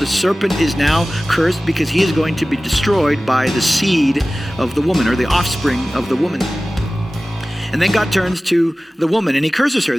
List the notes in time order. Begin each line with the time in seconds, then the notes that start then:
Already playing: C2
0.14 G2
0.50 G#1, snare, crash
0.87 A1, kick, crash
1.24 A1, crash
1.98 A1, snare, crash
2.37 D#2
2.72 D2, kick, crash
2.92 snare
3.10 A2
3.47 D#2, snare, crash
4.20 E1, kick, crash
4.94 C#2, snare, crash
5.30 C2, kick, crash
5.67 C2, crash
5.86 snare
6.04 G2
6.40 G#1, snare, crash
6.77 A1, kick
7.13 A1, crash
7.87 A1, snare, crash
8.25 C#2, snare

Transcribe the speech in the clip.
The serpent is now cursed because he is going to be destroyed by the seed of the woman or the offspring of the woman. And then God turns to the woman and he curses her.